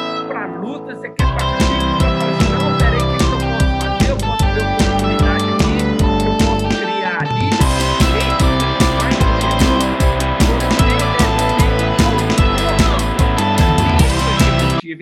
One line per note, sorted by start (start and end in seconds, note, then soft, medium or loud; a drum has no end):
0.00 1.19 A2 medium
0.00 1.20 E3 medium
0.00 1.20 A3 medium
0.00 1.20 B3 medium
0.00 1.22 E4 medium
0.00 0.16 E5 medium
1.19 1.51 C2 medium
1.19 4.40 C3 medium
1.19 4.40 E3 medium
1.19 4.42 G3 medium
1.19 4.41 C4 medium
1.19 4.41 E4 medium
1.19 4.41 G4 medium
1.19 1.25 C5 loud
1.19 kick loud
1.19 closed hi-hat medium
1.39 2.02 C5 medium
1.39 closed hi-hat medium
1.60 1.91 C2 medium
1.60 kick loud
1.60 snare loud
1.60 closed hi-hat medium
1.80 closed hi-hat medium
2.00 2.31 C3 loud
2.00 2.39 E5 medium
2.00 kick loud
2.00 closed hi-hat medium
2.21 closed hi-hat medium
2.40 2.71 G2 medium
2.40 2.81 E5 medium
2.40 kick loud
2.40 snare medium
2.40 closed hi-hat medium
2.60 closed hi-hat medium
2.80 3.11 C2 loud
2.80 kick loud
2.80 closed hi-hat medium
2.85 3.23 D5 loud
3.00 closed hi-hat medium
3.19 3.51 C2 medium
3.19 kick loud
3.19 snare loud
3.19 closed hi-hat medium
3.24 3.42 C5 medium
3.40 3.97 G4 medium
3.40 closed hi-hat medium
3.60 3.91 C2 loud
3.60 kick loud
3.60 closed hi-hat medium
3.81 closed hi-hat medium
4.00 4.31 G#1 medium
4.00 kick loud
4.00 snare loud
4.00 closed hi-hat medium
4.20 4.42 A4 medium
4.20 closed hi-hat medium
4.39 4.71 G1 medium
4.39 7.59 G3 medium
4.39 7.59 A3 medium
4.39 7.60 D4 medium
4.39 4.97 G4 medium
4.39 kick loud
4.39 closed hi-hat medium
4.44 7.60 G4 medium
4.60 closed hi-hat medium
4.79 5.11 G1 medium
4.79 kick loud
4.79 snare loud
4.79 closed hi-hat medium
4.99 closed hi-hat medium
5.04 5.22 E5 medium
5.19 5.51 G2 loud
5.19 5.62 D5 medium
5.19 kick loud
5.19 closed hi-hat medium
5.39 closed hi-hat medium
5.59 5.91 D2 medium
5.59 kick loud
5.59 snare loud
5.59 closed hi-hat medium
5.64 6.00 B4 medium
5.79 closed hi-hat medium
5.99 6.31 G1 loud
5.99 kick loud
5.99 closed hi-hat medium
6.03 6.64 A4 loud
6.20 closed hi-hat medium
6.39 6.72 G1 medium
6.39 kick loud
6.39 snare loud
6.39 closed hi-hat medium
6.59 closed hi-hat medium
6.64 6.81 G4 medium
6.71 snare medium
6.84 7.04 A4 medium
7.05 7.10 A4 medium
7.20 high tom medium
7.25 7.60 A4 medium
7.31 mid tom medium
7.41 mid tom medium
7.52 snare medium
7.59 7.92 C2 loud
7.59 7.78 C3 medium
7.59 7.79 E3 loud
7.59 7.79 G3 loud
7.59 7.79 C4 loud
7.59 7.79 E4 loud
7.59 10.77 C5 medium
7.59 7.98 C5 loud
7.59 10.76 G5 medium
7.59 14.80 E6 loud
7.59 kick loud
7.59 closed hi-hat loud
7.59 crash loud
7.71 closed hi-hat medium
7.78 8.00 C3 medium
7.78 8.01 E3 medium
7.78 8.01 G3 medium
7.78 8.01 C4 medium
7.78 8.01 E4 medium
7.78 closed hi-hat medium
7.78 tambourine medium
8.00 8.32 C2 loud
8.00 8.20 C3 medium
8.00 8.20 E3 medium
8.00 8.20 G3 medium
8.00 8.20 C4 medium
8.00 8.20 E4 loud
8.00 8.42 E5 medium
8.00 kick loud
8.00 snare loud
8.00 closed hi-hat loud
8.00 tambourine medium
8.20 8.38 C3 medium
8.20 8.40 E3 medium
8.20 8.39 G3 medium
8.20 8.39 C4 loud
8.20 8.41 E4 loud
8.20 closed hi-hat medium
8.20 tambourine medium
8.30 closed hi-hat soft
8.40 8.71 C2 medium
8.40 8.58 C3 loud
8.40 8.60 E3 loud
8.40 8.59 G3 medium
8.40 8.60 C4 loud
8.40 8.61 E4 loud
8.40 8.98 D5 loud
8.40 kick loud
8.40 closed hi-hat medium
8.40 tambourine medium
8.59 8.78 C3 medium
8.59 8.80 E3 medium
8.59 8.78 G3 medium
8.59 8.79 C4 medium
8.59 8.81 E4 medium
8.59 closed hi-hat medium
8.79 9.11 C2 medium
8.79 8.98 C3 medium
8.79 9.00 E3 medium
8.79 8.99 G3 medium
8.79 9.00 C4 loud
8.79 9.01 E4 loud
8.79 kick loud
8.79 snare loud
8.79 closed hi-hat medium
8.79 tambourine medium
8.99 9.18 C3 medium
8.99 9.19 E3 medium
8.99 9.19 G3 medium
8.99 9.19 C4 medium
8.99 9.20 E4 medium
8.99 closed hi-hat medium
8.99 tambourine medium
9.11 snare medium
9.19 9.61 A1 loud
9.19 9.38 C3 loud
9.19 9.39 E3 medium
9.19 9.38 G3 loud
9.19 9.39 C4 loud
9.19 9.40 E4 loud
9.19 9.39 C5 loud
9.19 kick loud
9.19 closed hi-hat loud
9.39 9.57 C3 medium
9.39 9.59 E3 medium
9.39 9.59 G3 medium
9.39 9.58 C4 loud
9.39 9.59 E4 loud
9.39 9.79 C5 medium
9.39 closed hi-hat medium
9.51 closed hi-hat soft
9.59 9.91 C2 loud
9.59 9.76 C3 medium
9.59 9.77 E3 medium
9.59 9.77 G3 medium
9.59 9.77 C4 loud
9.59 9.78 E4 medium
9.59 kick loud
9.59 snare loud
9.59 closed hi-hat loud
9.59 tambourine medium
9.77 9.98 C3 medium
9.77 10.00 E3 medium
9.77 9.99 G3 medium
9.77 9.99 C4 medium
9.77 10.00 E4 medium
9.77 closed hi-hat medium
9.77 tambourine medium
9.99 10.31 C2 loud
9.99 10.17 C3 loud
9.99 10.19 E3 loud
9.99 10.18 G3 loud
9.99 10.18 C4 loud
9.99 10.19 E4 loud
9.99 kick loud
9.99 closed hi-hat loud
9.99 tambourine medium
10.19 10.38 C3 medium
10.19 10.40 E3 medium
10.19 10.39 G3 medium
10.19 10.39 C4 medium
10.19 10.40 E4 loud
10.19 closed hi-hat medium
10.39 10.71 B1 loud
10.39 10.58 C3 medium
10.39 10.59 E3 medium
10.39 10.59 G3 loud
10.39 10.60 C4 loud
10.39 10.60 E4 medium
10.39 kick loud
10.39 snare loud
10.39 closed hi-hat loud
10.39 tambourine loud
10.59 10.78 C3 medium
10.59 10.79 E3 medium
10.59 10.79 G3 medium
10.59 10.79 C4 medium
10.59 10.80 E4 loud
10.59 closed hi-hat medium
10.59 tambourine medium
10.71 snare medium
10.78 11.11 A1 loud
10.78 10.98 A2 loud
10.78 10.98 E3 loud
10.78 10.98 A3 loud
10.78 10.99 B3 loud
10.78 10.99 E4 loud
10.78 13.96 B4 medium
10.78 11.00 E5 loud
10.78 13.96 A5 medium
10.78 kick loud
10.78 closed hi-hat loud
10.90 closed hi-hat medium
10.98 11.19 A2 medium
10.98 11.18 E3 medium
10.98 11.19 A3 medium
10.98 11.19 B3 loud
10.98 11.20 E4 loud
10.98 11.21 D5 loud
10.98 closed hi-hat medium
10.98 tambourine medium
11.19 11.51 A1 loud
11.19 11.36 A2 medium
11.19 11.37 E3 medium
11.19 11.37 A3 medium
11.19 11.37 B3 loud
11.19 11.38 E4 loud
11.19 11.58 A4 medium
11.19 kick loud
11.19 snare loud
11.19 closed hi-hat loud
11.19 tambourine loud
11.36 11.56 A2 medium
11.36 11.57 E3 medium
11.36 11.57 A3 medium
11.36 11.57 B3 loud
11.36 11.58 E4 loud
11.36 closed hi-hat medium
11.36 tambourine medium
11.49 closed hi-hat soft
11.57 11.91 A1 loud
11.57 11.76 A2 loud
11.57 11.78 E3 medium
11.57 11.77 A3 loud
11.57 11.77 B3 loud
11.57 11.79 E4 loud
11.57 12.16 B4 medium
11.57 kick loud
11.57 closed hi-hat loud
11.57 tambourine medium
11.77 11.96 A2 medium
11.77 11.97 E3 medium
11.77 11.97 A3 medium
11.77 11.97 B3 medium
11.77 11.98 E4 medium
11.77 closed hi-hat medium
11.97 12.30 A1 medium
11.97 12.16 A2 medium
11.97 12.18 E3 medium
11.97 12.17 A3 medium
11.97 12.18 B3 medium
11.97 12.18 E4 medium
11.97 kick loud
11.97 snare loud
11.97 closed hi-hat medium
11.97 tambourine medium
12.17 12.36 A2 medium
12.17 12.38 E3 medium
12.17 12.38 A3 medium
12.17 12.37 B3 medium
12.17 12.39 E4 loud
12.17 closed hi-hat medium
12.17 tambourine medium
12.30 snare medium
12.37 12.79 G1 loud
12.37 12.55 A2 medium
12.37 12.57 E3 loud
12.37 12.56 A3 loud
12.37 12.56 B3 loud
12.37 12.57 E4 loud
12.37 12.95 E5 loud
12.37 kick loud
12.37 closed hi-hat loud
12.37 tambourine soft
12.56 12.77 A2 medium
12.56 12.78 E3 loud
12.56 12.77 A3 loud
12.56 12.78 B3 medium
12.56 12.78 E4 medium
12.56 closed hi-hat medium
12.56 tambourine medium
12.69 closed hi-hat soft
12.78 13.11 A1 loud
12.78 12.96 A2 medium
12.78 12.98 E3 medium
12.78 12.97 A3 medium
12.78 12.97 B3 medium
12.78 12.98 E4 loud
12.78 kick loud
12.78 snare loud
12.78 closed hi-hat loud
12.78 tambourine medium
12.98 13.16 A2 medium
12.98 13.17 E3 medium
12.98 13.17 A3 medium
12.98 13.17 B3 medium
12.98 13.18 E4 medium
12.98 closed hi-hat medium
12.98 tambourine medium
13.17 13.35 A1 loud
13.17 13.37 A2 medium
13.17 13.38 E3 loud
13.17 13.38 A3 loud
13.17 13.38 B3 loud
13.17 13.39 E4 loud
13.17 kick loud
13.17 closed hi-hat loud
13.17 tambourine medium
13.37 13.58 G2 medium
13.37 13.58 A2 medium
13.37 13.59 E3 medium
13.37 13.59 A3 medium
13.37 13.59 B3 medium
13.37 13.60 E4 loud
13.37 13.55 A4 medium
13.37 closed hi-hat medium
13.37 tambourine soft
13.56 13.77 E2 medium
13.56 13.78 A2 medium
13.56 13.79 E3 medium
13.56 13.79 A3 medium
13.56 13.79 B3 medium
13.56 13.80 E4 medium
13.56 13.96 A4 medium
13.56 kick loud
13.56 snare medium
13.56 closed hi-hat loud
13.56 tambourine medium
13.69 high tom medium
13.77 13.97 D2 medium
13.77 13.98 A2 medium
13.77 13.99 E3 medium
13.77 13.99 A3 medium
13.77 13.99 B3 medium
13.77 13.99 E4 medium
13.77 closed hi-hat medium
13.77 mid tom loud
13.77 tambourine medium
13.89 floor tom medium
13.96 14.31 C2 loud
13.96 14.19 C3 loud
13.96 14.19 E3 loud
13.96 14.20 G3 medium
13.96 14.20 C4 loud
13.96 14.20 E4 loud
13.96 14.35 C5 loud
13.96 kick loud
13.96 closed hi-hat loud
13.96 crash loud
14.00 14.21 G4 loud
14.00 14.80 C5 medium
14.00 14.80 G5 medium
14.10 closed hi-hat medium
14.19 14.39 C3 medium
14.19 14.40 E3 medium
14.19 14.40 G3 medium
14.19 14.40 C4 medium
14.19 14.41 E4 loud
14.19 14.41 G4 loud
14.19 closed hi-hat medium
14.19 tambourine medium
14.37 14.71 C2 medium
14.37 14.59 C3 medium
14.37 14.59 E3 medium
14.37 14.76 E5 loud
14.37 kick loud
14.37 closed hi-hat loud
14.37 tambourine medium
14.41 14.60 G3 medium
14.41 14.60 C4 medium
14.41 14.60 E4 medium
14.41 14.62 G4 medium
14.41 snare loud
14.59 14.79 C3 medium
14.59 14.80 E3 medium
14.59 14.80 G3 medium
14.59 14.80 C4 medium
14.59 14.80 E4 medium
14.59 14.80 G4 loud
14.59 closed hi-hat medium
14.59 tambourine medium
14.70 closed hi-hat soft